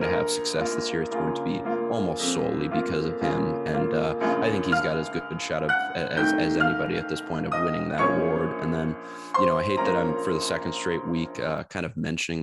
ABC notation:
X:1
M:4/4
L:1/8
Q:1/4=64
K:Bbm
V:1 name="Grand piano"
B6 z2 | z [ff']2 [gg'] [=g=g'] [ff']2 [ee'] | [dd']3 [cc'] [Bb]3 z |]
V:2 name="Grand piano"
B,,, [B,F] [D,B,F] [B,F] F,, [B,F] [D,B,F] [B,F] | [B,,,D,B,F]4 [C,,E,=A,E]4 | [B,,,F,B,D]4 [B,,,F,B,D]4 |]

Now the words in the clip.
to have success this year, it's going to be almost solely because of him. And uh, I think he's got as good shot of as as anybody at this point of winning that award. And then, you know, I hate that I'm for the second straight week uh, kind of mentioning